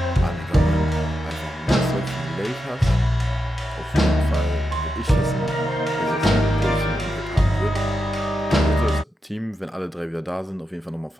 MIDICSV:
0, 0, Header, 1, 6, 480
1, 0, Start_track
1, 0, Key_signature, -3, "minor"
1, 0, Tempo, 758725
1, 343, Time_signature, 12, 3, 24, 8
1, 5720, End_track
2, 0, Start_track
2, 0, Title_t, "Upright piano"
2, 0, Program_c, 0, 0
2, 0, Note_on_c, 0, 63, 60
2, 0, Note_on_c, 0, 70, 55
2, 0, Note_on_c, 0, 74, 63
2, 313, Note_off_c, 0, 63, 0
2, 315, Note_off_c, 0, 70, 0
2, 318, Note_off_c, 0, 74, 0
2, 333, Note_on_c, 0, 63, 61
2, 341, Note_on_c, 0, 70, 51
2, 344, Note_on_c, 0, 74, 59
2, 2742, Note_on_c, 0, 75, 54
2, 2966, Note_off_c, 0, 75, 0
2, 2982, Note_on_c, 0, 84, 51
2, 3193, Note_off_c, 0, 63, 0
2, 3197, Note_off_c, 0, 70, 0
2, 3199, Note_off_c, 0, 74, 0
2, 3206, Note_off_c, 0, 84, 0
2, 3219, Note_on_c, 0, 63, 61
2, 3223, Note_on_c, 0, 70, 62
2, 3229, Note_on_c, 0, 74, 68
2, 5720, Note_off_c, 0, 63, 0
2, 5720, Note_off_c, 0, 70, 0
2, 5720, Note_off_c, 0, 74, 0
2, 5720, End_track
3, 0, Start_track
3, 0, Title_t, "Tonewheel organ"
3, 0, Program_c, 1, 16
3, 0, Note_on_c, 1, 60, 85
3, 91, Note_off_c, 1, 60, 0
3, 338, Note_on_c, 1, 51, 49
3, 346, Note_on_c, 1, 58, 48
3, 659, Note_off_c, 1, 51, 0
3, 664, Note_off_c, 1, 58, 0
3, 3211, Note_on_c, 1, 51, 54
3, 3211, Note_on_c, 1, 58, 46
3, 3469, Note_on_c, 1, 70, 90
3, 3578, Note_off_c, 1, 70, 0
3, 3583, Note_on_c, 1, 72, 78
3, 3695, Note_off_c, 1, 72, 0
3, 3711, Note_on_c, 1, 70, 85
3, 3819, Note_off_c, 1, 70, 0
3, 3841, Note_on_c, 1, 67, 96
3, 3938, Note_on_c, 1, 70, 91
3, 3945, Note_off_c, 1, 67, 0
3, 4052, Note_off_c, 1, 70, 0
3, 4060, Note_on_c, 1, 67, 69
3, 4161, Note_off_c, 1, 51, 0
3, 4167, Note_off_c, 1, 58, 0
3, 4168, Note_on_c, 1, 51, 49
3, 4174, Note_off_c, 1, 67, 0
3, 4175, Note_on_c, 1, 58, 43
3, 4179, Note_on_c, 1, 74, 55
3, 4188, Note_on_c, 1, 65, 88
3, 4297, Note_off_c, 1, 65, 0
3, 4305, Note_on_c, 1, 67, 79
3, 4391, Note_off_c, 1, 51, 0
3, 4395, Note_off_c, 1, 58, 0
3, 4397, Note_off_c, 1, 74, 0
3, 4416, Note_off_c, 1, 67, 0
3, 4428, Note_on_c, 1, 65, 84
3, 4533, Note_off_c, 1, 65, 0
3, 4540, Note_on_c, 1, 65, 83
3, 4653, Note_on_c, 1, 63, 83
3, 4654, Note_off_c, 1, 65, 0
3, 4892, Note_off_c, 1, 63, 0
3, 4904, Note_on_c, 1, 63, 79
3, 4906, Note_on_c, 1, 55, 83
3, 5720, Note_off_c, 1, 55, 0
3, 5720, Note_off_c, 1, 63, 0
3, 5720, End_track
4, 0, Start_track
4, 0, Title_t, "Clean electric guitar"
4, 0, Program_c, 2, 27
4, 1064, Note_on_c, 2, 63, 70
4, 1073, Note_on_c, 2, 58, 66
4, 1075, Note_on_c, 2, 55, 65
4, 1079, Note_on_c, 2, 48, 66
4, 1208, Note_off_c, 2, 63, 0
4, 1212, Note_off_c, 2, 58, 0
4, 1213, Note_off_c, 2, 55, 0
4, 1215, Note_off_c, 2, 48, 0
4, 2498, Note_on_c, 2, 63, 73
4, 2502, Note_on_c, 2, 58, 60
4, 2505, Note_on_c, 2, 55, 56
4, 2508, Note_on_c, 2, 48, 61
4, 2645, Note_off_c, 2, 63, 0
4, 2647, Note_off_c, 2, 58, 0
4, 2648, Note_off_c, 2, 55, 0
4, 2649, Note_off_c, 2, 48, 0
4, 3940, Note_on_c, 2, 63, 69
4, 3949, Note_on_c, 2, 58, 60
4, 3950, Note_on_c, 2, 55, 60
4, 3953, Note_on_c, 2, 48, 49
4, 4086, Note_off_c, 2, 63, 0
4, 4090, Note_off_c, 2, 58, 0
4, 4091, Note_off_c, 2, 55, 0
4, 4092, Note_off_c, 2, 48, 0
4, 5380, Note_on_c, 2, 63, 60
4, 5387, Note_on_c, 2, 58, 59
4, 5390, Note_on_c, 2, 48, 52
4, 5390, Note_on_c, 2, 55, 55
4, 5527, Note_off_c, 2, 63, 0
4, 5530, Note_off_c, 2, 58, 0
4, 5531, Note_off_c, 2, 48, 0
4, 5531, Note_off_c, 2, 55, 0
4, 5720, End_track
5, 0, Start_track
5, 0, Title_t, "Fingered electric bass"
5, 0, Program_c, 3, 33
5, 0, Note_on_c, 3, 41, 88
5, 323, Note_off_c, 3, 41, 0
5, 340, Note_on_c, 3, 39, 63
5, 1040, Note_off_c, 3, 39, 0
5, 1060, Note_on_c, 3, 36, 81
5, 1760, Note_off_c, 3, 36, 0
5, 1779, Note_on_c, 3, 34, 71
5, 2480, Note_off_c, 3, 34, 0
5, 2492, Note_on_c, 3, 38, 84
5, 3196, Note_off_c, 3, 38, 0
5, 3223, Note_on_c, 3, 36, 73
5, 3922, Note_off_c, 3, 36, 0
5, 3943, Note_on_c, 3, 32, 82
5, 4642, Note_off_c, 3, 32, 0
5, 4664, Note_on_c, 3, 31, 82
5, 5363, Note_off_c, 3, 31, 0
5, 5389, Note_on_c, 3, 38, 77
5, 5720, Note_off_c, 3, 38, 0
5, 5720, End_track
6, 0, Start_track
6, 0, Title_t, "Drums"
6, 98, Note_on_c, 9, 51, 46
6, 103, Note_on_c, 9, 36, 69
6, 161, Note_off_c, 9, 51, 0
6, 166, Note_off_c, 9, 36, 0
6, 342, Note_on_c, 9, 51, 76
6, 343, Note_on_c, 9, 36, 93
6, 406, Note_off_c, 9, 36, 0
6, 406, Note_off_c, 9, 51, 0
6, 579, Note_on_c, 9, 51, 52
6, 642, Note_off_c, 9, 51, 0
6, 827, Note_on_c, 9, 51, 58
6, 890, Note_off_c, 9, 51, 0
6, 1067, Note_on_c, 9, 51, 73
6, 1078, Note_on_c, 9, 38, 106
6, 1130, Note_off_c, 9, 51, 0
6, 1142, Note_off_c, 9, 38, 0
6, 1309, Note_on_c, 9, 51, 61
6, 1372, Note_off_c, 9, 51, 0
6, 1548, Note_on_c, 9, 51, 55
6, 1612, Note_off_c, 9, 51, 0
6, 1785, Note_on_c, 9, 36, 71
6, 1786, Note_on_c, 9, 51, 69
6, 1798, Note_on_c, 9, 38, 30
6, 1848, Note_off_c, 9, 36, 0
6, 1850, Note_off_c, 9, 51, 0
6, 1861, Note_off_c, 9, 38, 0
6, 2024, Note_on_c, 9, 51, 55
6, 2087, Note_off_c, 9, 51, 0
6, 2263, Note_on_c, 9, 51, 52
6, 2326, Note_off_c, 9, 51, 0
6, 2503, Note_on_c, 9, 51, 75
6, 2515, Note_on_c, 9, 38, 98
6, 2567, Note_off_c, 9, 51, 0
6, 2578, Note_off_c, 9, 38, 0
6, 2747, Note_on_c, 9, 51, 52
6, 2810, Note_off_c, 9, 51, 0
6, 2985, Note_on_c, 9, 51, 46
6, 3048, Note_off_c, 9, 51, 0
6, 3220, Note_on_c, 9, 51, 67
6, 3223, Note_on_c, 9, 36, 100
6, 3283, Note_off_c, 9, 51, 0
6, 3286, Note_off_c, 9, 36, 0
6, 3464, Note_on_c, 9, 51, 56
6, 3527, Note_off_c, 9, 51, 0
6, 3709, Note_on_c, 9, 51, 60
6, 3773, Note_off_c, 9, 51, 0
6, 3942, Note_on_c, 9, 51, 80
6, 3953, Note_on_c, 9, 38, 105
6, 4005, Note_off_c, 9, 51, 0
6, 4017, Note_off_c, 9, 38, 0
6, 4187, Note_on_c, 9, 51, 59
6, 4250, Note_off_c, 9, 51, 0
6, 4426, Note_on_c, 9, 51, 61
6, 4489, Note_off_c, 9, 51, 0
6, 4664, Note_on_c, 9, 36, 66
6, 4664, Note_on_c, 9, 51, 72
6, 4727, Note_off_c, 9, 36, 0
6, 4727, Note_off_c, 9, 51, 0
6, 4904, Note_on_c, 9, 51, 63
6, 4967, Note_off_c, 9, 51, 0
6, 5145, Note_on_c, 9, 51, 55
6, 5208, Note_off_c, 9, 51, 0
6, 5383, Note_on_c, 9, 51, 74
6, 5395, Note_on_c, 9, 38, 93
6, 5446, Note_off_c, 9, 51, 0
6, 5458, Note_off_c, 9, 38, 0
6, 5619, Note_on_c, 9, 51, 62
6, 5682, Note_off_c, 9, 51, 0
6, 5720, End_track
0, 0, End_of_file